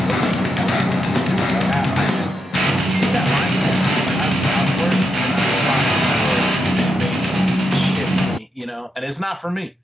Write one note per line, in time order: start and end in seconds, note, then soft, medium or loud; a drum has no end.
0.00 0.10 B1 medium
0.00 0.11 F#2 medium
0.10 0.21 G1 loud
0.10 0.21 G2 medium
0.10 0.22 D3 loud
0.10 kick medium
0.21 0.33 B0 medium
0.21 0.32 B1 medium
0.21 0.32 F#2 medium
0.21 snare loud
0.21 crash medium
0.33 0.45 B0 medium
0.33 0.44 B1 medium
0.33 0.44 F#2 medium
0.33 kick medium
0.45 0.56 B0 medium
0.45 0.56 B1 medium
0.45 0.56 F#2 medium
0.45 kick medium
0.57 0.67 B0 medium
0.57 0.68 B1 medium
0.57 0.68 F#2 medium
0.57 kick medium
0.68 0.79 D1 loud
0.68 0.79 D2 loud
0.68 0.80 A2 loud
0.68 kick loud
0.68 crash medium
0.80 0.91 B0 medium
0.80 0.90 B1 medium
0.80 0.91 F#2 medium
0.80 kick medium
0.92 1.03 B0 medium
0.92 1.03 B1 medium
0.92 1.03 F#2 medium
0.92 kick medium
1.03 1.15 B0 medium
1.03 1.13 B1 medium
1.03 1.13 F#2 medium
1.03 kick medium
1.14 1.25 B0 medium
1.14 1.25 B1 medium
1.14 1.25 F#2 medium
1.14 snare loud
1.14 crash medium
1.26 1.38 B0 medium
1.26 1.37 B1 medium
1.26 1.37 F#2 medium
1.26 kick medium
1.38 1.49 E1 loud
1.38 1.49 E2 loud
1.38 1.50 B2 loud
1.38 kick medium
1.49 1.60 B0 medium
1.49 1.59 B1 medium
1.49 1.60 F#2 medium
1.49 kick medium
1.60 1.72 B0 medium
1.60 1.72 B1 medium
1.60 1.72 F#2 medium
1.60 kick loud
1.60 crash medium
1.73 1.84 B0 medium
1.73 1.83 B1 medium
1.73 1.84 F#2 medium
1.73 kick loud
1.84 1.96 B0 medium
1.84 1.96 B1 medium
1.84 1.97 F#2 medium
1.84 kick medium
1.96 2.07 G1 loud
1.96 2.07 G2 loud
1.96 2.08 D3 loud
1.96 kick medium
2.07 2.20 B0 medium
2.07 2.20 B1 medium
2.07 2.20 F#2 medium
2.07 snare loud
2.07 crash medium
2.54 2.67 B0 medium
2.54 2.64 B1 loud
2.54 2.65 F#2 loud
2.54 kick loud
2.54 crash medium
2.65 2.78 B0 medium
2.65 2.77 B1 medium
2.65 2.77 F#2 medium
2.65 kick medium
2.78 2.90 B0 medium
2.78 2.89 B1 medium
2.78 2.91 F#2 medium
2.78 kick medium
2.90 muted distorted electric guitar stroke medium
2.90 muted fingered electric bass stroke soft
3.02 3.13 B0 medium
3.02 3.13 B1 medium
3.02 3.13 F#2 medium
3.02 snare loud
3.02 crash medium
3.14 3.25 B0 medium
3.14 3.25 B1 medium
3.14 3.25 F#2 medium
3.14 kick loud
3.25 3.37 F#1 loud
3.25 3.37 F#2 loud
3.25 3.38 C#3 loud
3.25 kick medium
3.37 3.49 B0 medium
3.37 3.48 B1 medium
3.37 3.49 F#2 medium
3.37 kick medium
3.49 3.60 B0 medium
3.49 3.59 B1 medium
3.49 3.59 F#2 medium
3.49 kick loud
3.49 crash medium
3.60 3.72 B0 medium
3.60 3.71 B1 medium
3.60 3.71 F#2 medium
3.60 kick medium
3.72 3.84 B0 medium
3.72 3.82 B1 medium
3.72 3.83 F#2 medium
3.72 kick medium
3.83 3.96 G1 loud
3.83 3.94 G2 loud
3.83 3.94 D3 loud
3.83 kick medium
3.87 3.97 G2 medium
3.94 4.08 B0 medium
3.94 4.07 B1 medium
3.94 4.07 F#2 medium
3.94 snare loud
3.94 crash medium
3.98 4.09 B1 medium
3.98 4.09 F#2 medium
4.08 4.19 B0 medium
4.08 4.18 B1 medium
4.08 4.18 F#2 medium
4.08 kick medium
4.19 4.31 B0 medium
4.19 4.30 B1 medium
4.19 4.30 F#2 medium
4.19 kick medium
4.31 4.43 B0 medium
4.31 4.43 B1 medium
4.31 4.43 F#2 medium
4.31 kick medium
4.43 4.54 D1 loud
4.43 4.54 D2 loud
4.43 4.55 A2 loud
4.43 kick loud
4.43 crash medium
4.54 4.66 B0 medium
4.54 4.66 B1 medium
4.54 4.66 F#2 medium
4.54 kick medium
4.67 4.78 B0 medium
4.67 4.78 B1 medium
4.67 4.79 F#2 medium
4.67 kick medium
4.78 4.89 B0 medium
4.78 4.89 B1 medium
4.78 4.90 F#2 medium
4.78 kick medium
4.90 5.02 B0 medium
4.90 5.02 B1 medium
4.90 5.02 F#2 medium
4.90 snare loud
4.90 crash medium
5.02 5.13 B0 medium
5.02 5.14 B1 medium
5.02 5.15 F#2 medium
5.02 kick loud
5.14 5.25 E1 medium
5.14 5.25 E2 loud
5.14 5.26 B2 loud
5.14 kick medium
5.25 5.36 B0 medium
5.25 5.38 B1 medium
5.25 5.38 F#2 medium
5.37 5.59 D1 loud
5.37 5.61 D2 medium
5.37 5.61 A2 medium
5.37 5.61 D3 loud
5.37 snare medium
5.49 snare medium
5.60 5.72 B0 loud
5.60 5.72 B1 medium
5.60 5.72 F#2 medium
5.60 high tom medium
5.72 5.83 F#1 loud
5.72 5.83 F#2 medium
5.72 5.84 C#3 loud
5.72 high tom medium
5.84 6.06 B0 medium
5.84 6.07 B1 medium
5.84 6.07 F#2 loud
5.84 6.08 B2 medium
5.84 mid tom loud
5.96 mid tom medium
6.07 6.29 D1 loud
6.07 6.30 D2 loud
6.07 6.31 A2 loud
6.07 6.31 D3 loud
6.07 floor tom medium
6.20 floor tom medium
6.31 6.47 B0 loud
6.31 6.53 B1 medium
6.31 6.54 F#2 medium
6.31 6.54 B2 medium
6.31 kick loud
6.31 crash medium
6.54 6.70 B0 medium
6.54 6.67 B1 medium
6.54 6.66 F#2 medium
6.54 kick medium
6.66 6.77 B1 medium
6.66 6.78 F#2 medium
6.66 kick medium
6.78 6.93 B0 medium
6.78 6.99 B1 medium
6.78 7.00 F#2 medium
6.78 snare loud
6.78 crash medium
7.01 7.16 B0 medium
7.01 7.12 B1 medium
7.01 7.11 F#2 medium
7.12 7.24 B1 medium
7.12 7.24 F#2 medium
7.24 7.40 B0 medium
7.24 7.36 B1 medium
7.24 7.35 F#2 medium
7.24 kick loud
7.24 crash medium
7.37 7.47 B1 medium
7.37 7.47 F#2 medium
7.48 7.59 B1 medium
7.48 7.64 B1 medium
7.48 7.59 F#2 medium
7.48 kick medium
7.60 7.70 B1 medium
7.60 7.71 F#2 medium
7.71 7.87 F#1 medium
7.71 7.82 B1 medium
7.71 7.82 F#2 loud
7.71 snare loud
7.71 crash medium
7.83 7.95 B1 medium
7.83 7.95 F#2 medium
7.95 8.10 B0 medium
7.95 8.06 B1 medium
7.95 8.05 F#2 medium
8.06 8.17 B1 medium
8.06 8.17 F#2 medium
8.18 8.34 B0 medium
8.18 8.39 B1 medium
8.18 8.39 F#2 medium
8.18 kick loud
8.18 crash medium